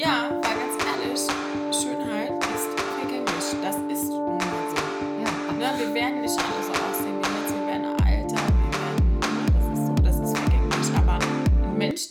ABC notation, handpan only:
X:1
M:4/4
L:1/16
Q:"Swing 16ths" 1/4=121
K:Dm
V:1 name="Handpan"
D z F2 A2 G2 D2 D2 D2 D2 | D z F2 A2 G2 D2 D2 D2 D2 | D z F2 A2 G2 D2 D2 D2 D2 | D z F2 A2 G2 D2 D2 D2 D2 |
z2 F2 A2 G2 D2 D2 D2 D2 | D z F2 A2 G2 D2 D2 z2 D2 |]